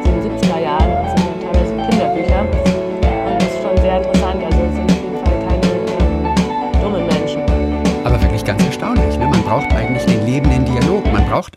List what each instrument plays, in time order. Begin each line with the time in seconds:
0.04 upright bass A1, steel-string acoustic guitar A2 E3 A3 C#4 E4 A4, clean electric guitar A2 E3, upright piano C#5 E5 A5, kick, open hi-hat
0.29 clean electric guitar A2 E3, steel-string acoustic guitar A3 C#4 E4 A4, upright piano C#5 E5 A5
0.42 steel-string acoustic guitar A2 E3 A3 C#4 E4 A4, clean electric guitar A2 F#3, upright piano C#5 E5 A5, snare, open hi-hat
0.66 clean electric guitar A2 F#3, steel-string acoustic guitar A3 C#4 E4 A4, upright piano C#5 E5 A5, muted upright bass stroke
0.79 upright bass E1, clean electric guitar A2 G3 F5, steel-string acoustic guitar A3 C#4 E4 A4, upright piano C#5 E5 A5, kick, open hi-hat
1.03 clean electric guitar A2 G3 G5, steel-string acoustic guitar A3 C#4 E4 A4, upright piano C#5 E5 A5
1.17 steel-string acoustic guitar A2 E3 A3 C#4 E4 A4, clean electric guitar A2 F#3 A5, upright piano C#5 E5 A5, snare, open hi-hat
1.40 clean electric guitar A2 F#3, steel-string acoustic guitar A3 C#4 E4 A4, upright piano C#5 E5 A5, muted upright bass stroke
1.54 upright bass A1, steel-string acoustic guitar A2 E3 A3 C#4 E4 A4, clean electric guitar A2 E3, upright piano C#5 E5 A5, kick, open hi-hat
1.78 clean electric guitar A2 E3 G5, steel-string acoustic guitar A3 C#4 E4 A4, upright piano C#5 E5 A5
1.91 clean electric guitar A2 F#3 F5, steel-string acoustic guitar A2 E3 A3 C#4 E4 A4, upright piano C#5 A5, snare, open hi-hat
2.15 clean electric guitar A2 F#3 C5, steel-string acoustic guitar A3 C#4 E4 A4, upright piano C#5 E5 F#5, muted upright bass stroke
2.28 upright bass E1, clean electric guitar A2 G3 C5, steel-string acoustic guitar A3 C#4 E4 A4, upright piano C#5 E5 A5, kick, open hi-hat
2.52 clean electric guitar A2 G3 C#5, steel-string acoustic guitar A3 C#4 E4 A4, upright piano C#5 E5 A5, kick
2.65 clean electric guitar A2 F#3, steel-string acoustic guitar A2 E3 A3 C#4 E4 A4, upright piano C#5 E5 A5, snare, open hi-hat
2.89 clean electric guitar A2 F#3, steel-string acoustic guitar A3 C#4 E4 A4, upright piano C#5 E5 A5, muted upright bass stroke
3.02 upright bass A1, steel-string acoustic guitar A2 E3 A3 C#4 E4 A4, clean electric guitar A2 E3 E5 G5, upright piano C#5 E5 A5, kick, open hi-hat
3.26 clean electric guitar A2 E3 A4 F5, steel-string acoustic guitar A3 C#4 E4 A4, upright piano C#5 E5 A5
3.39 steel-string acoustic guitar A2 E3 A3 C#4 E4 A4, clean electric guitar A2 F#3 E4 C5, upright piano E5 A5, snare, open hi-hat
3.63 clean electric guitar A2 F#3 C#5, steel-string acoustic guitar A3 C#4 E4 A4, upright piano C#5 E5 A5, muted upright bass stroke
3.76 upright bass B1, clean electric guitar A2 G3, steel-string acoustic guitar A3 C#4 E4 A4, upright piano C#5 E5 A5, kick, open hi-hat
4.00 clean electric guitar A2 G3, steel-string acoustic guitar A3 C#4 E4 A4, upright piano C#5 E5 A5, muted upright bass stroke
4.13 upright bass C#2, steel-string acoustic guitar A2 E3 A3 C#4 E4 A4, clean electric guitar A2 F#3, upright piano C#5 E5 A5, snare
4.38 clean electric guitar A2 F#3, steel-string acoustic guitar A3 C#4 E4 A4, upright piano C#5 E5 A5, muted upright bass stroke
4.50 upright bass D2, clean electric guitar D3 A3, steel-string acoustic guitar D3 A3 D4 F#4 A4, upright piano D5 F#5 A5, kick, open hi-hat
4.74 clean electric guitar D3 A3, steel-string acoustic guitar D4 F#4 A4, upright piano D5 F#5 A5
4.88 steel-string acoustic guitar D3 A3 D4 F#4 A4, clean electric guitar D3 B3, upright piano D5, snare, open hi-hat
5.12 clean electric guitar D3 B3, steel-string acoustic guitar D4 F#4 A4, upright piano D5 F#5 A5, muted upright bass stroke
5.25 upright bass A1, clean electric guitar A2 E3, steel-string acoustic guitar A3 C#4 E4 A4, upright piano C#5 E5 A5, kick, open hi-hat
5.49 clean electric guitar A2 G3, steel-string acoustic guitar A3 C#4 E4 A4, upright piano C#5 E5 A5, kick
5.61 steel-string acoustic guitar A2 E3 A3 C#4 E4 A4, clean electric guitar A2 F#3, upright piano C#5 E5 A5, snare, open hi-hat
5.85 clean electric guitar A2 F#3, steel-string acoustic guitar C#4 E4 A4, upright piano C#5 E5 A5, muted upright bass stroke, snare
5.90 steel-string acoustic guitar A3
5.99 upright bass D2, steel-string acoustic guitar D3 A3 D4 F#4 A4, clean electric guitar D3 A3, upright piano D5 F#5 A5, kick, open hi-hat
6.24 clean electric guitar D3 A3 A5, steel-string acoustic guitar D4 F#4 A4, upright piano D5 F#5 A5
6.36 steel-string acoustic guitar D3 A3 D4 F#4 A4, clean electric guitar D3 B3 B5, upright piano D5 F#5 A5, snare, open hi-hat
6.50 clean electric guitar A5
6.60 clean electric guitar D3 B3 F#5, steel-string acoustic guitar D4 F#4 A4, upright piano D5 F#5 A5, muted upright bass stroke
6.73 upright bass A1, clean electric guitar D3 C4 E5, steel-string acoustic guitar A3 D4 F#4 A4, upright piano D5 F#5 A5, kick, open hi-hat
6.87 clean electric guitar F#5
6.98 clean electric guitar D3 C4 D5, steel-string acoustic guitar D4 F#4 A4, upright piano D5 F#5 A5
7.10 steel-string acoustic guitar D3 A3 D4 F#4 A4, clean electric guitar D3 B3, upright piano D5 F#5 A5, snare
7.35 clean electric guitar D3 B3, steel-string acoustic guitar D4 F#4 A4, upright piano D5 F#5 A5, muted upright bass stroke
7.47 upright bass D2, steel-string acoustic guitar D3 A3 D4 F#4 A4, clean electric guitar D3 A3, upright piano D5 F#5 A5, kick, open hi-hat
7.71 clean electric guitar D3 A3, steel-string acoustic guitar D4 F#4 A4, upright piano D5 F#5 A5
7.84 clean electric guitar D3 B3, steel-string acoustic guitar D3 A3 D4 F#4 A4, upright piano D5 F#5 A5, snare, open hi-hat
8.08 clean electric guitar D3 B3, steel-string acoustic guitar D4 F#4 A4, upright piano D5 F#5 A5, kick
8.20 upright bass A1, clean electric guitar D3 C4, steel-string acoustic guitar A3 D4 F#4, upright piano D5 F#5 A5, kick, open hi-hat
8.24 steel-string acoustic guitar A4
8.45 clean electric guitar D3 C4, steel-string acoustic guitar D4 F#4 A4, upright piano D5 F#5 A5
8.58 steel-string acoustic guitar D3 A3 D4 F#4 A4, clean electric guitar D3 B3, upright piano D5 F#5 A5, snare, open hi-hat
8.82 clean electric guitar D3 B3, steel-string acoustic guitar D4 F#4 A4, upright piano D5 F#5 A5, muted upright bass stroke
8.96 upright bass D2, steel-string acoustic guitar D3 A3 D4 F#4 A4, clean electric guitar D3 A3, upright piano D5 F#5 A5, kick, open hi-hat
9.19 clean electric guitar D3 A3 A5, steel-string acoustic guitar D4 F#4 A4, upright piano D5 F#5 A5
9.33 steel-string acoustic guitar D3 A3 D4 F#4 A4, clean electric guitar D3 B3 B5, snare, open hi-hat
9.46 clean electric guitar A5
9.56 clean electric guitar D3 B3 F#5, steel-string acoustic guitar D4 F#4 A4, upright piano D5 F#5 A5, muted upright bass stroke
9.70 upright bass A1, clean electric guitar D3 C4 E5, steel-string acoustic guitar A3 D4 F#4 A4, upright piano D5 F#5 A5, kick, open hi-hat
9.83 clean electric guitar F#5
9.94 clean electric guitar D3 C4 D5, steel-string acoustic guitar D4 F#4 A4, upright piano D5 F#5 A5
10.06 clean electric guitar D3 B3, steel-string acoustic guitar D3 A3 D4 F#4 A4, upright piano D5 F#5 A5, snare
10.31 clean electric guitar D3 B3, steel-string acoustic guitar D4 F#4 A4, upright piano D5 F#5 A5, muted upright bass stroke
10.44 upright bass D2, steel-string acoustic guitar D3 A3 D4 F#4 A4, clean electric guitar D3 A3, upright piano D5 F#5 A5, kick, open hi-hat
10.68 clean electric guitar D3 A3, steel-string acoustic guitar D4 F#4 A4, upright piano D5 F#5 B5
10.81 steel-string acoustic guitar D3 A3 D4 F#4 A4, clean electric guitar D3 B3, upright piano D5 F#5 A5, snare, open hi-hat
11.04 clean electric guitar D3 B3 A4 F#5, steel-string acoustic guitar D4 F#4 A4, upright piano D5 F#5 A5, kick
11.17 upright bass A1, clean electric guitar D3 C4 A4 F#5, steel-string acoustic guitar A3 D4 F#4 A4, upright piano D5 F#5 A5, kick, open hi-hat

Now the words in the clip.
den 70er Jahren und sind dann teilweise so Kinderbücher. Und das ist schon sehr interessant. Also es sind auf jeden Fall keine ähm, dummen Menschen. Aber wirklich ganz erstaunlich. Ne? Man braucht eigentlich den lebenden Dialog. Man braucht